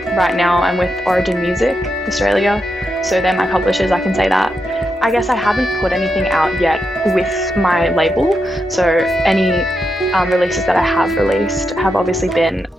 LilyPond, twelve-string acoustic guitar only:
\new Staff \with { instrumentName = "Twelve-string acoustic guitar" } { \time 7/8 \key d \lydian \tempo 4 = 118 e'4 fis'4 e'4 fis'8 | d'4 fis'4 e'4 fis'8 | d'4 fis'4 e'4 fis'8 | fis'4 d'4 fis'4 e'8 |
fis'4 d'4 fis'4 e'8 | e'4 d'4 fis'4 e'8 | e'4 d'4 fis'4 e'8 | }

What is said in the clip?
right now. I'm with Origin Music Australia, so they're my publishers. I can say that. I guess I haven't put anything out yet with my label, so any um, releases that I have released have obviously been